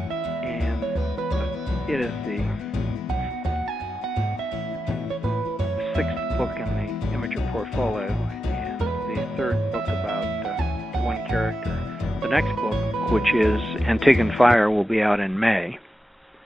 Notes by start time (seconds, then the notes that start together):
Already playing: A2 E3 A3 C#4 F#5
0.10 A3 C#4 E4 E5, muted upright bass stroke
0.24 E2 B2 E3 G#3 B3 E4
0.46 E3 G#3 B3 E4, muted upright bass stroke
0.60 C#2 E2 B2 E3 G#3 B3 E4
0.81 E3 G#3 B3 E4 C#5, muted upright bass stroke
0.95 D2 E3 G#3 B3 E4 B4
1.17 E3 G#3 B3 E4 B4, muted upright bass stroke
1.30 C#2 E2 B2 E3 G#3 B3 E4 C#5
1.52 E3 G#3 B3 E4 B4, muted upright bass stroke
1.66 B1 E2 B2 E3 G#3 B3 E4
1.87 E3 G#3 B3 E4, muted upright bass stroke
2.02 A1 E2 B2 E3 G#3 B3 E4
2.23 E3 G#3 B3 E4, muted upright bass stroke
2.37 G#1 E3 G#3 B3 E4
2.59 E3 G#3 B3 E4, muted upright bass stroke
2.73 A1 E2 B2 E3 G#3 B3 E4
2.95 E3 G#3 B3 E4, muted upright bass stroke
3.09 B1 B2 F#3 B3 D#4 F#4 F#5
3.30 B3 D#4 F#4, muted upright bass stroke
3.44 D#2 B2 F#3 B3 D#4 F#4 F#5
3.66 B3 D#4 F#4 G#5, muted upright bass stroke
3.80 F#2 F#3 B3 D#4 F#4
4.01 B3 D#4 F#4 F#5, muted upright bass stroke
4.16 G#2 B2 F#3 B3 D#4 F#4
4.37 B3 D#4 F#4 E5, muted upright bass stroke
4.51 A2 E3 A3 C#4 E4
4.73 A3 C#4 E4, muted upright bass stroke
4.87 A2 B2 E3 A3 C#4 E4
5.09 A3 C#4 E4 C#5, muted upright bass stroke
5.23 A2 E3 A3 C#4 E4 B4
5.45 A3 C#4 E4, muted upright bass stroke
5.59 F#2 A2 E3 A3 C#4 E4 C#5
5.80 A3 C#4 E4, muted upright bass stroke
5.94 E2 B2 E3 G#3 B3 E4 E5
6.16 E3 G#3 B3 E4 E5, muted upright bass stroke
6.30 B1 E2 B2 E3 G#3 B3 E4
6.51 E3 G#3 B3 E4, muted upright bass stroke
6.65 G#1 E3 G#3 B3 E4
6.87 E3 G#3 B3 E4, muted upright bass stroke
7.01 A1 E2 B2 E3 G#3 B3 E4
7.23 E3 G#3 B3 E4, muted upright bass stroke
7.36 B1 B2 F#3 B3 D#4 F#4
7.58 B3 D#4 F#4, muted upright bass stroke
7.72 G#1 B2 F#3 B3 D#4 F#4
7.93 B3 D#4 F#4, muted upright bass stroke
8.07 A1 F#3 B3 D#4 F#4
8.29 B3 D#4 F#4, muted upright bass stroke
8.43 B1 B2 F#3 B3 D#4 F#4
8.65 B3 D#4 F#4, muted upright bass stroke
8.79 E2 B2 E3 G#3 B3 E4 B4
9.01 E3 G#3 B3 E4, muted upright bass stroke
9.15 E2 B2 E3 G#3 B3 E4 C#5
9.36 E3 G#3 B3 E4 C#5, muted upright bass stroke
9.50 G#2 E3 G#3 B3 E4
9.71 E3 G#3 B3 E4 E5, muted upright bass stroke
9.85 E2 F#2 B2 E3 G#3 B3 E4 E5
10.07 E3 G#3 B3 E4 E5, muted upright bass stroke
10.22 E2 A2 E3 A3 C#4 E4
10.43 A3 C#4 E4 F#5, muted upright bass stroke
10.57 D2 A2 E3 A3 C#4 E4 G#5
10.79 A3 C#4 E4, muted upright bass stroke
10.92 C#2 E3 A3 C#4 E4 F#5
11.14 A3 C#4 E4 E5, muted upright bass stroke
11.28 A1 A2 E3 A3 C#4 E4 F#5
11.50 A3 C#4 E4 E5, muted upright bass stroke
11.64 E1 E2 B2 E3 G#3 B3 E4
11.85 E3 G#3 B3 E4, muted upright bass stroke
11.99 F#1 E2 B2 E3 G#3 B3 E4
12.20 E3 G#3 B3 E4 C#5, muted upright bass stroke
12.35 G#1 E3 G#3 B3 E4 B4
12.57 E3 G#3 B3 E4 B4, muted upright bass stroke
12.71 A1 E2 B2 E3 G#3 B3 E4 C#5
12.93 E3 G#3 B3 E4 B4, muted upright bass stroke
13.07 B1 E2 B2 E3 G#3 B3 E4
13.28 E3 G#3 B3 E4, muted upright bass stroke
13.42 C#2 E2 B2 E3 G#3 B3 E4
13.64 E3 G#3 B3 E4, muted upright bass stroke
13.77 D2 E3 G#3 B3 E4
13.99 E3 G#3 B3 E4, muted upright bass stroke
14.13 E2 B2 E3 G#3 B3 E4
14.35 E3 G#3 B3 E4, muted upright bass stroke
14.49 A2 E3 A3 C#4 E4 B4